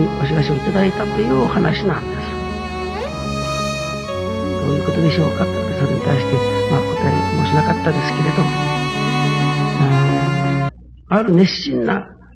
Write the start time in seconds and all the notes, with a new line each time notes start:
Already playing: C#2 G#4 G#5
0.07 E3
0.24 G#3
0.43 E3
0.60 G#3
0.77 E3
0.95 C#2 G#3
1.12 E3
1.30 G#3
1.46 E3
1.62 G#3
1.79 E3
1.94 D#2 F#3 F#4 F#5
2.13 G#3
2.31 F#3
2.49 G#3
2.69 F#3
2.88 G#3
3.05 C#2 E3 D#5 D#6
3.25 G#3
3.42 E3
3.59 G#3
3.76 E3
3.93 G#3
4.08 F#2 F#3 C#5 C#6
4.27 A3
4.44 F#3
4.60 A3
4.75 F#3
4.91 A3
5.07 F#2 F#3
5.23 A3
5.39 F#3
5.55 A3
5.70 F#3
5.86 A3
6.00 G#2 B3 B4 B5
6.17 C#4
6.33 B3
6.49 C#4
6.66 B3
6.82 C#4
6.96 F#2 A3 A4 A5
7.13 C#4
7.29 A3
7.45 C#4
7.61 A3
7.77 C#4
7.91 D3 D4 F#4 F#5
8.10 B3
8.26 D4
8.43 B3
8.60 D4
8.75 B3
8.91 D3 G#3
9.08 B3
9.24 G#3
9.41 B3
9.58 G#3
9.75 B3
9.91 C#3 F4 F5
10.09 C#4
10.27 F4
10.44 C#4
10.60 F4